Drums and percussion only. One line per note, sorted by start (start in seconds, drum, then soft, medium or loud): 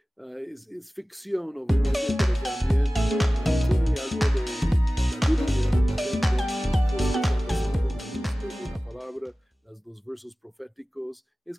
1.69 kick loud
1.69 closed hi-hat medium
1.85 snare medium
1.85 closed hi-hat medium
1.94 closed hi-hat medium
1.94 open hi-hat loud
2.09 closed hi-hat medium
2.09 high conga medium
2.19 kick loud
2.19 snare loud
2.19 clap loud
2.19 closed hi-hat medium
2.35 closed hi-hat soft
2.35 closed hi-hat medium
2.45 closed hi-hat medium
2.45 open hi-hat loud
2.60 closed hi-hat medium
2.70 kick loud
2.70 closed hi-hat medium
2.86 closed hi-hat soft
2.96 closed hi-hat medium
2.96 open hi-hat loud
3.11 closed hi-hat medium
3.20 kick loud
3.20 snare loud
3.20 clap loud
3.20 closed hi-hat medium
3.36 closed hi-hat soft
3.46 closed hi-hat medium
3.46 open hi-hat loud
3.46 low conga medium
3.61 snare soft
3.61 closed hi-hat medium
3.71 kick loud
3.71 closed hi-hat medium
3.86 closed hi-hat medium
3.96 closed hi-hat medium
3.96 open hi-hat loud
4.11 closed hi-hat medium
4.11 high conga medium
4.21 kick loud
4.21 snare loud
4.21 clap loud
4.21 closed hi-hat medium
4.37 closed hi-hat medium
4.46 snare soft
4.46 closed hi-hat medium
4.46 open hi-hat loud
4.62 closed hi-hat medium
4.62 low conga medium
4.72 kick loud
4.72 closed hi-hat medium
4.87 closed hi-hat soft
4.97 snare medium
4.97 closed hi-hat medium
4.97 open hi-hat loud
5.12 closed hi-hat soft
5.12 closed hi-hat medium
5.22 kick loud
5.22 snare loud
5.22 clap loud
5.22 closed hi-hat medium
5.22 open hi-hat medium
5.38 snare medium
5.38 closed hi-hat soft
5.48 closed hi-hat medium
5.48 open hi-hat loud
5.63 snare soft
5.63 closed hi-hat medium
5.72 kick loud
5.72 closed hi-hat medium
5.88 snare medium
5.88 closed hi-hat medium
5.98 closed hi-hat medium
5.98 open hi-hat loud
6.13 closed hi-hat medium
6.13 high conga medium
6.23 kick loud
6.23 snare loud
6.23 clap loud
6.23 closed hi-hat medium
6.38 closed hi-hat soft
6.38 closed hi-hat medium
6.48 closed hi-hat medium
6.48 open hi-hat loud
6.64 closed hi-hat medium
6.73 kick loud
6.73 closed hi-hat medium
6.89 closed hi-hat soft
6.99 closed hi-hat medium
6.99 open hi-hat loud
7.14 closed hi-hat medium
7.24 kick loud
7.24 snare loud
7.24 clap loud
7.24 closed hi-hat medium
7.39 closed hi-hat soft
7.49 closed hi-hat medium
7.49 open hi-hat loud
7.49 low conga medium
7.65 snare soft
7.65 closed hi-hat medium
7.74 kick loud
7.74 closed hi-hat medium
7.90 closed hi-hat medium
7.99 closed hi-hat medium
7.99 open hi-hat loud
8.14 closed hi-hat medium
8.14 high conga medium
8.25 kick loud
8.25 snare loud
8.25 clap loud
8.25 closed hi-hat medium
8.40 closed hi-hat medium
8.50 snare soft
8.50 closed hi-hat medium
8.50 open hi-hat loud
8.65 closed hi-hat medium
8.65 low conga medium
8.75 kick loud
8.75 closed hi-hat medium
8.91 closed hi-hat soft
9.00 snare medium
9.00 closed hi-hat medium
9.00 open hi-hat loud
9.16 closed hi-hat soft
9.16 closed hi-hat medium
9.16 high conga medium
9.25 kick loud
9.25 snare loud
9.25 clap loud
9.25 closed hi-hat medium
9.25 open hi-hat medium
9.41 snare medium
9.41 closed hi-hat soft
9.51 closed hi-hat medium
9.51 open hi-hat loud
9.66 snare medium
9.66 closed hi-hat medium